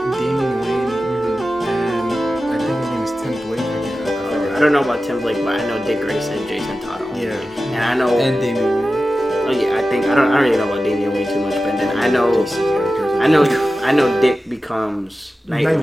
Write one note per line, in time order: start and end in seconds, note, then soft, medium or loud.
0.00 0.12 E4 soft
0.00 0.13 F#4 soft
0.00 0.15 F#4 medium
0.00 0.12 A4 medium
0.12 0.37 F3 medium
0.12 0.35 A3 medium
0.12 0.37 C4 medium
0.12 0.37 F4 medium
0.12 0.42 A4 loud
0.12 0.38 A4 medium
0.37 0.50 A3 medium
0.37 0.50 C4 medium
0.37 0.50 F4 medium
0.37 0.64 G4 medium
0.37 0.50 A4 medium
0.51 0.62 C4 soft
0.51 0.62 F4 soft
0.51 0.63 A4 soft
0.62 0.75 F3 medium
0.62 0.75 A3 medium
0.62 0.75 C4 medium
0.62 0.74 F4 medium
0.62 0.90 G4 medium
0.62 0.72 A4 medium
0.73 0.87 C4 soft
0.73 0.88 F4 soft
0.73 0.86 A4 soft
0.87 0.99 A3 medium
0.87 1.00 C4 medium
0.87 0.99 F4 medium
0.87 1.43 A4 loud
0.87 0.98 A4 medium
0.99 1.24 C4 soft
0.99 1.23 F4 soft
0.99 1.21 A4 soft
1.22 1.37 C4 soft
1.22 1.36 F4 soft
1.22 1.36 A4 soft
1.38 1.60 A3 medium
1.38 1.61 C4 medium
1.38 1.60 F4 medium
1.38 1.64 F4 medium
1.38 1.62 A4 medium
1.60 1.86 F3 medium
1.60 1.85 A3 medium
1.60 1.87 C4 medium
1.60 1.86 F4 medium
1.60 1.87 A4 medium
1.65 1.93 G4 medium
1.87 1.99 A3 medium
1.87 2.00 C4 medium
1.87 1.99 F4 medium
1.87 1.98 A4 medium
1.91 2.17 F4 medium
1.99 2.09 C4 soft
1.99 2.10 F4 soft
1.99 2.10 A4 medium
2.09 2.35 A2 medium
2.09 2.35 E3 medium
2.09 2.34 A3 medium
2.09 2.35 C4 medium
2.09 2.36 E4 medium
2.09 2.36 A4 medium
2.16 2.38 E4 medium
2.36 2.48 A3 medium
2.36 2.48 C4 medium
2.36 2.46 E4 medium
2.36 2.46 A4 medium
2.40 2.69 D4 medium
2.47 2.58 A3 soft
2.47 2.59 C4 soft
2.47 2.59 E4 medium
2.47 2.60 A4 soft
2.59 2.72 A2 medium
2.59 2.72 E3 medium
2.59 2.72 A3 medium
2.59 2.73 C4 medium
2.59 2.72 E4 medium
2.59 2.71 A4 medium
2.67 3.38 E4 medium
2.73 2.81 A3 soft
2.73 2.83 C4 soft
2.73 2.83 E4 soft
2.73 2.84 A4 soft
2.82 2.96 A3 medium
2.82 2.97 C4 medium
2.82 2.96 E4 medium
2.82 2.95 A4 medium
2.96 3.23 A3 soft
2.96 3.23 C4 soft
2.96 3.21 E4 soft
2.96 3.21 A4 soft
3.22 3.31 A3 soft
3.22 3.33 C4 soft
3.22 3.35 E4 medium
3.22 3.35 A4 medium
3.33 3.57 A3 medium
3.33 3.57 C4 medium
3.33 3.57 E4 medium
3.33 3.57 A4 medium
3.57 3.83 A2 medium
3.57 3.83 E3 medium
3.57 3.81 A3 medium
3.57 3.82 C4 medium
3.57 3.84 E4 medium
3.57 3.84 A4 medium
3.82 3.95 A3 medium
3.82 3.94 C4 medium
3.82 3.94 E4 medium
3.82 3.93 A4 medium
3.94 4.05 A3 soft
3.94 4.05 C4 medium
3.94 4.07 E4 medium
3.94 4.07 A4 soft
4.05 4.29 G3 medium
4.05 4.30 D4 medium
4.05 4.30 G4 medium
4.05 4.32 B4 medium
4.30 4.44 G3 medium
4.30 4.44 D4 medium
4.30 4.43 G4 medium
4.30 4.42 B4 medium
4.43 4.54 D4 soft
4.43 4.55 G4 medium
4.43 4.56 B4 medium
4.55 4.70 G3 medium
4.55 4.68 D4 medium
4.55 4.67 G4 medium
4.55 4.65 B4 medium
4.66 4.82 D4 soft
4.66 4.82 G4 medium
4.66 4.81 B4 medium
4.82 4.95 G3 medium
4.82 4.95 D4 medium
4.82 4.94 G4 medium
4.82 4.92 B4 medium
4.93 5.20 D4 soft
4.93 5.20 G4 soft
4.93 5.18 B4 medium
5.19 5.33 D4 medium
5.19 5.33 G4 medium
5.19 5.32 B4 medium
5.33 5.56 G3 medium
5.33 5.57 D4 medium
5.33 5.57 G4 medium
5.33 5.58 B4 medium
5.58 5.82 G3 medium
5.58 5.83 D4 medium
5.58 5.83 G4 medium
5.58 5.83 B4 medium
5.83 5.95 G3 medium
5.83 5.96 D4 medium
5.83 5.96 G4 medium
5.83 5.95 B4 medium
5.96 6.09 D4 soft
5.96 6.09 G4 soft
5.96 6.08 B4 medium
6.09 6.33 D3 medium
6.09 6.33 A3 medium
6.09 6.33 E4 medium
6.09 6.33 F#4 medium
6.09 6.34 A4 medium
6.34 6.46 A3 medium
6.34 6.47 E4 medium
6.34 6.47 F#4 medium
6.34 6.45 A4 medium
6.46 6.58 E4 soft
6.46 6.59 F#4 medium
6.46 6.58 A4 medium
6.58 6.70 D3 medium
6.58 6.70 A3 medium
6.58 6.71 E4 medium
6.58 6.70 F#4 medium
6.58 6.69 A4 medium
6.70 6.82 E4 soft
6.70 6.83 F#4 soft
6.70 6.82 A4 medium
6.82 6.95 A3 medium
6.82 6.95 E4 medium
6.82 6.96 F#4 medium
6.82 6.96 A4 medium
6.97 7.21 E4 soft
6.97 7.20 F#4 soft
6.97 7.20 A4 medium
7.21 7.30 E4 soft
7.21 7.32 F#4 soft
7.21 7.32 A4 medium
7.31 7.55 A3 medium
7.31 7.56 E4 medium
7.31 7.57 F#4 medium
7.31 7.58 A4 medium
7.56 7.82 D3 medium
7.56 7.78 A3 medium
7.56 7.80 E4 medium
7.56 7.81 F#4 medium
7.56 7.82 A4 medium
7.80 7.93 A3 medium
7.80 7.93 E4 medium
7.80 7.94 F#4 medium
7.80 7.94 A4 medium
7.95 8.07 E4 soft
7.95 8.07 F#4 medium
7.95 8.07 A4 medium
8.07 8.44 G3 medium
8.07 8.44 D4 medium
8.07 8.42 G4 medium
8.07 8.42 B4 medium
8.43 8.54 D4 soft
8.43 8.55 G4 soft
8.43 8.55 B4 soft
8.55 8.93 G3 medium
8.55 8.92 D4 medium
8.55 8.92 G4 medium
8.55 8.91 B4 medium
8.59 8.81 G4 loud
8.82 9.52 A4 loud
8.92 9.18 D4 soft
8.92 9.17 G4 soft
8.92 9.16 B4 medium
9.17 9.29 D4 soft
9.17 9.30 G4 soft
9.17 9.30 B4 medium
9.29 9.42 G3 medium
9.29 9.42 D4 medium
9.29 9.41 G4 medium
9.29 9.39 B4 medium
9.41 9.52 D4 soft
9.41 9.52 G4 soft
9.41 9.53 B4 soft
9.53 9.75 G3 medium
9.53 9.76 D4 medium
9.53 9.77 G4 medium
9.53 9.78 B4 medium
9.57 10.08 G4 medium
9.76 9.90 G3 medium
9.76 9.91 D4 medium
9.76 9.91 G4 medium
9.76 9.89 B4 medium
9.90 10.02 D4 soft
9.90 10.01 G4 medium
9.90 10.02 B4 medium
10.02 10.40 G3 medium
10.02 10.41 D4 medium
10.02 10.40 G4 medium
10.02 10.39 B4 medium
10.06 10.55 D4 medium
10.40 10.53 D4 soft
10.40 10.52 G4 soft
10.40 10.52 B4 medium
10.52 10.90 G3 medium
10.52 10.90 D4 medium
10.52 10.90 G4 medium
10.52 10.88 B4 medium
10.89 11.15 D4 soft
10.89 11.14 G4 medium
10.89 11.13 B4 medium
11.15 11.25 D4 soft
11.15 11.25 G4 medium
11.15 11.27 B4 medium
11.24 11.49 G3 medium
11.24 11.50 D4 medium
11.24 11.50 G4 medium
11.24 11.50 B4 medium
11.50 11.76 G3 medium
11.50 11.77 D4 medium
11.50 11.77 G4 medium
11.50 11.77 B4 loud
11.77 11.90 G3 medium
11.77 11.89 D4 medium
11.77 11.88 G4 medium
11.77 11.87 B4 medium
11.88 12.01 D4 medium
11.88 12.01 G4 medium
11.88 12.01 B4 medium
12.01 12.39 E3 medium
12.01 12.39 G3 medium
12.01 12.39 E4 medium
12.01 12.37 G4 loud
12.01 12.36 B4 loud
12.37 12.50 E4 soft
12.37 12.51 G4 soft
12.37 12.51 B4 soft
12.51 12.89 E3 medium
12.51 12.88 G3 medium
12.51 12.88 E4 medium
12.51 12.86 G4 medium
12.51 12.80 G4 medium
12.51 12.84 B4 medium
12.79 13.05 A4 loud
12.85 13.14 E4 soft
12.85 13.12 G4 soft
12.85 13.12 B4 medium
13.03 13.77 G4 loud
13.13 13.23 E4 soft
13.13 13.24 G4 soft
13.13 13.25 B4 medium
13.23 13.37 G3 medium
13.23 13.38 E4 medium
13.23 13.37 G4 medium
13.23 13.35 B4 medium
13.36 13.49 E4 soft
13.36 13.50 G4 soft
13.36 13.50 B4 medium
13.49 13.75 E3 medium
13.49 13.75 G3 medium
13.49 13.75 E4 medium
13.49 13.76 G4 medium
13.49 13.76 B4 medium
13.76 13.88 G3 medium
13.76 13.88 E4 medium
13.76 13.88 G4 medium
13.76 14.37 G4 medium
13.76 13.86 B4 medium
13.87 13.98 E4 medium
13.87 13.99 G4 medium
13.87 13.99 B4 medium
13.99 14.37 E3 medium
13.99 14.37 G3 medium
13.99 14.37 E4 medium
13.99 14.36 G4 medium
13.99 14.34 B4 medium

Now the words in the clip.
Damian Wayne, Mm-hmm. and I think his name is Tim Blake. I can't. I, I Oh, forgot. I don't know about Tim Blake, but I know Dick Grayson and Jason Todd only. Yeah. And I know And Damian Wayne. Oh yeah, I think I don't. I don't really know about Damian Wayne too much, but then I don't know. DC characters. I know. I know Dick becomes Nightwing.